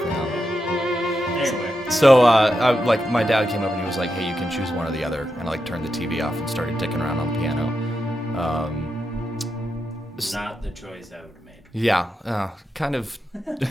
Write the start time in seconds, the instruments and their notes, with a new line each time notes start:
Already playing: violin C#5
0.01 viola G4
0.09 cello F2, viola F4, violin D5 A#5
0.66 cello F2, violin C5 A#5
1.26 cello F2, violin D5 A#5
1.88 cello F2, viola D#4, violin D#5 A#5
2.50 cello F2, viola D4, violin F5 A5
2.82 viola F4
3.15 cello F2, viola D#4, violin A5
3.50 viola D4
3.85 cello F2, viola C4, violin G5 A5
4.61 cello F2, violin A5
5.38 cello A#2, viola A#3, violin D4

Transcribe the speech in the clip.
Yeah. Yeah. Anyway, So, uh, I, like, my dad came up and he was like, "Hey, you can choose one or the other," and I like turned the TV off and started dicking around on the piano. Um, not the choice I would. Yeah, uh, kind of.